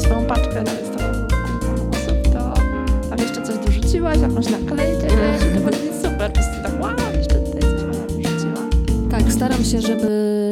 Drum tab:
HH |xxxxx-xxxxxxx-xx|x-xxx-xxx-xxx-ox|x-xxx-xxx-xxx-xx|xxxxx-xxx-xxx-xx|
SD |----o-o--o--o---|----o-------o---|----o----o--o---|----o-------o---|
BD |o-o-----o----oo-|o-o----oo-o-----|o-o-----o----oo-|o------oo-o-----|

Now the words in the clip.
swoją paczkę nawet z tą gumką do włosów, to tam jeszcze coś dorzuciłaś, jakąś naklejkę też i to będzie super. Po prostu tak, wow, jeszcze tutaj coś Ola mi rzuciła. Tak, staram się, żeby,